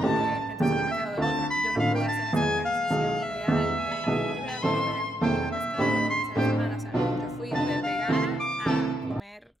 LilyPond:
<<
  \new Staff \with { instrumentName = "Violin" } { \time 4/4 \key a \minor \tempo 4 = 104 a''8. r2. r16 | r2 r8 gis''16 b''16 gis''8. b''16 | c'''8. r2. r16 | r1 | }
  \new Staff \with { instrumentName = "Bandoneon" } { \time 4/4 \key a \minor r4 g''8 e''8 a''8 b''8 f''16 g''16 a''8 | gis''8 f''4 e''2 r8 | r4 g''8 e''8 b''8 c'''8 g''8 r8 | r4 a''8 f''8 c'''8 d'''8 a''8 r8 | }
  \new Staff \with { instrumentName = "String section" } { \time 4/4 \key a \minor r1 | r1 | <e' a' c''>8 r8 <e' a' c''>8 r8 <a d' g' c''>8 r8 <a d' g' c''>8 r8 | <d' f' b'>8 r8 <d' f' b'>8 r8 <c' e' a'>8 r8 <c' e' a'>8 r8 | }
  \new Staff \with { instrumentName = "Upright piano" } { \clef bass \time 4/4 \key a \minor <a,, a, e a cis' g'>8 r8 <e,, e, e a cis' g'>8 r8 <d, d a c' f'>8 r8 <a,, a, d a c' f'>8 r8 | <e, e gis b gis'>8 r8 <b,, b, e gis b gis'>8 r8 <e, e gis b gis'>8 r8 <b,, b, e gis b gis'>8 r8 | <a,, a, e a c' a'>8 r8 <e,, e, e a c' a'>8 r8 <a,, a, d a c' g'>8 r8 <a,, a, d a c' g'>8 r8 | <b,, b, d f b f'>8 r8 <f,, f, d f b f'>8 r8 <c, c e a e'>8 r8 <c, c e a e'>8 r32 gis,,32 a,,32 bes,,32 | }
>>